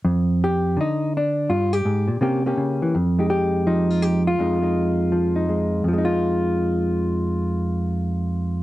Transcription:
hollow-body jazz guitar
0.05 F2
0.44 G4
0.77 D3 D#4
1.17 D4
1.49 G2 F4
1.73 G4
1.85 G#2
2.08 A#2
2.21 C3 A#3 C#4 G4
2.46 A#3 C#4 G4
2.57 C#3
2.82 E3
2.95 F2
3.19 G#3 D#4 G4
3.30 G4
3.67 F3 D#4
3.90 F4
4.02 G4
4.27 F4
4.39 F2 G#3 D#4
4.62 G#3 D#4
5.12 F3
5.36 D#4
5.49 G#3
5.84 F2
5.88 F3
5.93 G#3
5.98 D#4
6.05 F4

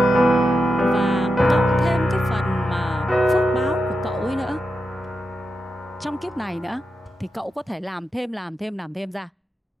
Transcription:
grand piano
Already playing: B1 B2 E3 G3 B3 B4
0.15 E3 B3
0.78 G3 B3
1.37 B1 F#2 B4
3.08 F#4 B4 D#5

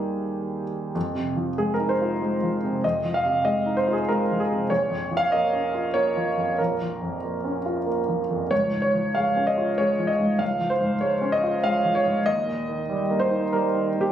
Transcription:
grand piano
Already playing: D#2 G3 A#3 D#4 G4 G#4
0.95 F2
1.15 C3
1.36 F3
1.58 G#3 G#4
1.74 A#4
1.79 D#4
1.89 C5
2.01 F4
2.22 G#3
2.43 F3
2.63 C3
2.84 F2 D#5
3.04 F3
3.14 F5
3.25 C3
3.45 G#3 D#5
3.66 D#4
3.77 C5
3.88 F4
3.93 G#4
4.09 G#3 A#4
4.31 F3
4.40 G#4
4.51 C3
4.70 A#1 C#5
4.90 F2
5.11 F3
5.17 F5
5.32 A#3 D#5
5.53 C#4
5.75 F4
5.94 A#3 C#5
6.17 F3
6.37 F2
6.58 A#1 A#4
6.81 F3
7.02 F2
7.24 A#3
7.45 C#4
7.66 F4
7.86 A#3
8.08 F3
8.30 F2
8.51 C#2 C#5
8.72 G#2
8.82 C#5
8.94 F3
9.15 G#3 F5
9.37 C#4
9.47 D#5
9.58 F4
9.78 G#3 C#5
9.99 F3
10.07 D#5
10.19 G#2
10.39 C#2 F5
10.60 F3
10.70 C5
10.81 G#2
11.01 G#3 C#5
11.22 C#4
11.32 D#5
11.44 F4
11.63 G#3 F5
11.85 F3
11.95 C#5
12.05 G#2
12.26 D#2 D#5
12.46 A#2
12.68 D#3
12.89 G3
13.10 A#3
13.20 C5
13.31 D#4
13.53 G3 A#4
13.74 D#3
13.96 A#2
14.01 G4

